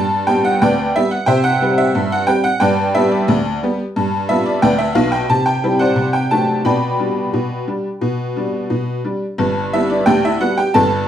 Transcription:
0.00 0.23 G2 medium
0.00 0.27 A5 medium
0.27 0.46 G3 soft
0.27 0.46 B3 soft
0.27 0.46 G4 medium
0.27 0.44 G5 medium
0.45 0.62 F#5 medium
0.62 0.90 D2 medium
0.62 0.94 B4 medium
0.62 0.93 D5 medium
0.62 0.95 G5 medium
0.96 1.14 G3 soft
0.96 1.15 B3 soft
0.96 1.15 G4 medium
0.96 1.12 E5 medium
1.11 1.28 F#5 medium
1.26 1.56 C3 medium
1.26 1.44 C5 medium
1.26 1.44 E5 medium
1.26 1.44 G5 medium
1.44 1.78 F#5 medium
1.62 1.80 G3 soft
1.62 1.80 C4 soft
1.62 1.81 G4 medium
1.78 2.12 E5 medium
1.95 2.24 G2 medium
2.12 2.29 F#5 medium
2.27 2.47 G3 soft
2.27 2.47 C4 soft
2.27 2.47 G4 medium
2.27 2.45 G5 loud
2.44 2.62 F#5 loud
2.60 2.90 G2 medium
2.60 2.93 B4 medium
2.60 2.93 D5 medium
2.60 2.95 G5 loud
2.95 3.14 G3 medium
2.95 3.14 B3 medium
2.95 3.15 G4 medium
2.95 3.12 E5 medium
3.11 3.62 D5 medium
3.28 3.57 D2 medium
3.63 3.81 G3 soft
3.63 3.82 B3 medium
3.63 3.82 G4 medium
3.96 4.25 G2 medium
4.29 4.48 G3 medium
4.29 4.48 B3 soft
4.29 4.49 F4 medium
4.29 4.46 E5 medium
4.46 4.62 D5 medium
4.62 4.92 D2 medium
4.62 4.79 B4 medium
4.62 4.79 D5 medium
4.62 4.80 G5 loud
4.78 4.96 E5 medium
4.95 5.23 B1 medium
4.95 5.23 B2 medium
4.95 5.13 F5 medium
5.12 5.30 G5 medium
5.30 5.59 C3 medium
5.30 5.47 A5 medium
5.46 5.80 G5 medium
5.64 5.82 G3 soft
5.64 5.83 C4 soft
5.64 5.83 E4 medium
5.79 6.12 C5 medium
5.79 6.12 D5 medium
5.79 6.14 F#5 medium
5.96 6.26 C3 medium
6.13 6.31 G5 medium
6.31 6.50 F#3 soft
6.31 6.51 A3 soft
6.31 6.51 D4 soft
6.31 6.66 A5 medium
6.65 6.95 B2 medium
6.65 9.01 D5 medium
6.65 9.01 G5 medium
6.65 9.04 B5 medium
6.99 7.18 G3 soft
6.99 7.18 D4 soft
7.33 7.63 B2 medium
7.68 7.87 G3 soft
7.68 7.87 D4 soft
8.01 8.31 B2 medium
8.36 8.55 G3 soft
8.36 8.55 D4 soft
8.70 8.99 B2 medium
9.05 9.23 G3 soft
9.05 9.23 D4 soft
9.38 9.67 G1 medium
9.38 9.68 G2 medium
9.73 9.92 G3 soft
9.73 9.92 B3 soft
9.73 9.89 E4 medium
9.73 9.90 E5 medium
9.90 10.06 D4 soft
9.90 10.07 D5 medium
10.06 10.35 D2 medium
10.06 10.35 D3 medium
10.06 10.23 G4 medium
10.06 10.23 G5 loud
10.25 10.40 E4 medium
10.25 10.41 E5 medium
10.40 10.59 G3 soft
10.40 10.59 B3 soft
10.40 10.57 F#4 medium
10.40 10.57 F#5 medium
10.58 10.74 G4 medium
10.58 10.74 G5 medium
10.74 11.03 G1 medium
10.74 11.03 G2 medium
10.74 11.06 A4 medium
10.74 11.07 A5 loud

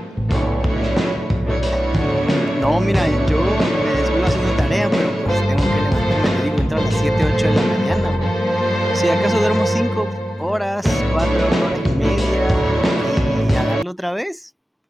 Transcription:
0.17 0.31 A1 loud
0.30 0.93 B1 loud
0.30 0.61 B2 loud
0.30 0.61 A3 medium
0.30 0.62 D4 medium
0.30 0.62 E4 medium
0.30 0.63 C#5 loud
0.30 kick loud
0.30 closed hi-hat loud
0.63 1.25 B2 medium
0.63 1.25 A3 medium
0.63 1.26 D4 medium
0.63 1.26 E4 medium
0.63 1.26 C#5 loud
0.63 kick medium
0.82 snare soft
0.96 snare loud
0.96 closed hi-hat medium
1.16 muted fingered electric bass stroke soft
1.30 1.95 B1 medium
1.30 kick medium
1.46 1.59 B2 medium
1.46 1.59 A3 medium
1.46 1.60 D4 medium
1.46 1.61 E4 medium
1.46 1.62 C#5 loud
1.60 2.84 B2 loud
1.60 2.84 A3 medium
1.60 2.85 D4 medium
1.60 2.85 E4 medium
1.60 2.86 C#5 loud
1.60 closed hi-hat loud
1.94 2.25 D2 medium
1.94 kick loud
1.94 closed hi-hat medium
2.28 snare loud
2.28 snare medium
2.28 closed hi-hat medium
2.62 2.92 A1 medium
2.93 3.57 B1 loud
2.93 5.22 B2 loud
2.93 5.22 A3 loud
2.93 5.22 D4 loud
2.93 5.23 E4 medium
2.93 5.23 C#5 loud
2.93 kick loud
2.93 closed hi-hat loud
3.28 kick medium
3.60 snare loud
3.60 closed hi-hat medium
3.80 muted fingered electric bass stroke soft
3.94 4.24 B1 medium
4.27 4.57 B1 medium
4.27 kick medium
4.27 closed hi-hat loud
4.45 snare soft
4.58 kick loud
4.58 closed hi-hat medium
4.92 snare loud
4.92 snare medium
4.92 closed hi-hat medium
5.26 6.20 G1 loud
5.26 5.47 G2 loud
5.26 5.48 F3 medium
5.26 5.48 A#3 medium
5.26 5.48 A4 medium
5.26 5.49 C5 loud
5.57 5.88 G2 loud
5.57 5.89 F3 medium
5.57 5.89 A#3 medium
5.57 5.89 A4 medium
5.57 5.90 C5 loud
5.57 kick loud
5.57 closed hi-hat loud
5.90 6.52 G2 loud
5.90 6.52 F3 medium
5.90 6.53 A#3 medium
5.90 6.53 A4 medium
5.90 6.53 C5 loud
5.90 kick medium
5.90 closed hi-hat medium
6.10 snare soft
6.24 snare loud
6.24 closed hi-hat medium
6.43 muted fingered electric bass stroke soft
6.58 7.20 A1 loud
6.58 kick medium
6.75 6.88 G2 medium
6.75 6.88 F3 medium
6.75 6.89 A#3 medium
6.75 6.90 A4 medium
6.75 6.90 C5 loud
6.89 8.12 G2 loud
6.89 8.13 F3 medium
6.89 8.13 A#3 medium
6.89 8.13 A4 loud
6.89 8.14 C5 loud
6.89 closed hi-hat loud
7.22 7.53 A1 medium
7.22 kick loud
7.56 snare loud
7.56 snare medium
7.56 closed hi-hat medium
7.89 8.19 F1 medium
8.19 10.49 G2 loud
8.19 10.49 F3 loud
8.19 10.49 A#3 loud
8.19 10.50 A4 medium
8.19 10.50 C5 loud
10.85 11.48 B1 loud
10.85 11.16 B2 loud
10.85 11.16 A3 medium
10.85 11.17 D4 medium
10.85 11.17 E4 medium
10.85 11.18 C#5 loud
10.85 kick loud
10.85 closed hi-hat loud
11.18 11.80 B2 medium
11.18 11.80 A3 loud
11.18 11.80 D4 medium
11.18 11.81 E4 medium
11.18 11.81 C#5 loud
11.18 closed hi-hat medium
11.18 shaker medium
11.38 snare soft
11.52 snare loud
11.52 closed hi-hat medium
11.71 muted fingered electric bass stroke soft
11.85 12.50 B1 loud
11.85 kick medium
11.85 shaker medium
12.01 12.14 B2 medium
12.01 12.14 A3 medium
12.01 12.15 D4 medium
12.01 12.16 E4 medium
12.01 12.16 C#5 loud
12.15 13.39 B2 loud
12.15 13.39 A3 loud
12.15 13.40 D4 medium
12.15 13.40 E4 loud
12.15 13.40 C#5 loud
12.15 closed hi-hat loud
12.49 12.80 D2 medium
12.49 kick loud
12.49 closed hi-hat medium
12.49 shaker medium
12.84 snare loud
12.84 snare medium
12.84 closed hi-hat medium
13.17 13.47 A1 medium
13.17 kick loud
13.17 shaker medium
13.48 13.83 B2 loud
13.48 13.83 A3 loud
13.48 13.83 D4 loud
13.48 13.83 E4 medium
13.48 13.83 C#5 loud
13.48 kick loud
13.48 closed hi-hat loud

